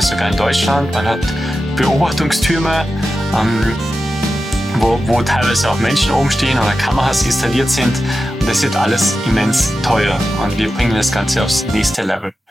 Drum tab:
CC |----------------|x---------------|----------------|----------------|
HH |x-x-x-x-x-x-x-x-|--x-x-x-x-x-x-x-|x-x-x-x-x-x-x-x-|x-x-x-x-x-x-x-x-|
SD |----o-------o---|----o-------o---|----o-------o---|----o-------o---|
T1 |----------------|----------------|----------------|----------------|
T2 |----------------|----------------|----------------|----------------|
BD |o-o-----o-------|o-------o-----o-|o-------o-----o-|o-------o-----o-|

CC |----------------|
HH |x-x-x-x-x-x-----|
SD |----o-----------|
T1 |------------o---|
T2 |--------------o-|
BD |o-------o------o|